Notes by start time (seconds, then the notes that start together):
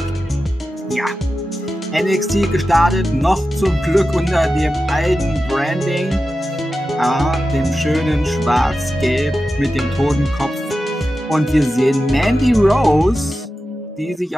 Already playing: F#1 E3 F#3 A3 E4 G#4 B4
0.15 closed hi-hat, cabasa
0.30 C#2 C#4, cabasa
0.40 E6
0.46 kick, closed hi-hat, cabasa
0.60 D#4, closed hi-hat, cabasa
0.77 cabasa
0.91 G#4, cabasa
1.07 closed hi-hat, cabasa
1.21 C#4, kick, closed hi-hat, cabasa
1.38 cabasa
1.52 cabasa
1.68 E4, closed hi-hat, cabasa
1.82 closed hi-hat, cabasa
1.99 G#4, closed hi-hat, cabasa
2.13 cabasa
2.29 F#1 E4, closed hi-hat, cabasa
2.43 cross-stick, closed hi-hat, cabasa
2.60 closed hi-hat, cabasa
2.74 A1 C#4, cabasa
2.90 closed hi-hat, cabasa
3.05 D#4, closed hi-hat, cabasa
3.21 kick, cabasa
3.36 C#2 G#4, cabasa
3.51 closed hi-hat, cabasa
3.66 C#2 C#3 C#4 E5, kick, closed hi-hat, cabasa
3.83 cabasa
3.97 cabasa
4.13 E4, closed hi-hat, cabasa
4.27 F#5, closed hi-hat, cabasa
4.37 E3
4.42 G#4 B4, closed hi-hat, cabasa
4.58 kick, cabasa
4.74 C#2 E4, closed hi-hat, cabasa
4.87 C#5 E5, cross-stick, closed hi-hat, cabasa
5.05 closed hi-hat, cabasa
5.20 G#1 C#4, cabasa
5.36 kick, closed hi-hat, cabasa
5.50 D#4 C#5, closed hi-hat, cabasa
5.67 cabasa
5.81 G#4, cabasa
5.97 closed hi-hat, cabasa
6.11 C#4 E5, kick, closed hi-hat, cabasa
6.28 cabasa
6.43 cabasa
6.59 E4, closed hi-hat, cabasa
6.73 F#5, closed hi-hat, cabasa
6.89 G#4, closed hi-hat, cabasa
7.04 cabasa
7.19 C#2 E4, closed hi-hat, cabasa
7.34 E5, cross-stick, closed hi-hat, cabasa
7.50 closed hi-hat, cabasa
7.64 E2 C#4, cabasa
7.80 closed hi-hat, cabasa
7.95 D#4 B4, closed hi-hat, cabasa
8.11 C#2, kick, cabasa
8.25 E2 G#4, cabasa
8.42 closed hi-hat, cabasa
8.56 F#1 F#3 C#4 D#5, kick, closed hi-hat, cabasa
8.64 C#5
8.72 D#5, cabasa
8.86 A3, cabasa
9.03 E4, closed hi-hat, cabasa
9.18 closed hi-hat, cabasa
9.34 G#4, closed hi-hat, cabasa
9.48 kick, cabasa
9.52 G#4
9.64 F#1 E4 F#5, closed hi-hat, cabasa
9.79 C#5, cross-stick, closed hi-hat, cabasa
9.95 closed hi-hat, cabasa
10.09 C#2 C#4, cabasa
10.25 kick, closed hi-hat, cabasa
10.40 D#4 C#5, closed hi-hat, cabasa
10.57 cabasa
10.71 G#4 B4, cabasa
10.87 closed hi-hat, cabasa
11.01 G#3 C#4, kick, closed hi-hat, cabasa
11.17 closed hi-hat, cabasa
11.32 cabasa
11.36 D#5
11.48 D#4, kick, closed hi-hat, cabasa
11.62 closed hi-hat, cabasa
11.78 G#4, closed hi-hat, cabasa
11.93 cabasa
12.01 B4
12.09 G#1 D#4, closed hi-hat, cabasa
12.23 cross-stick, closed hi-hat, cabasa
12.39 closed hi-hat, cabasa
12.54 G#1 C#5, cabasa
12.70 closed hi-hat, cabasa
12.84 D#4, closed hi-hat, cabasa
13.01 kick, closed hi-hat, cabasa
13.15 D#2 C#4, cabasa
13.31 closed hi-hat, cabasa
13.46 C#3 D#4 C#5 D#6
13.54 C#4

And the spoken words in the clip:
Ja, NXT gestartet, noch zum Glück unter dem alten Branding, äh, dem schönen Schwarz-Gelb mit dem Totenkopf. Und wir sehen Mandy Rose, die sich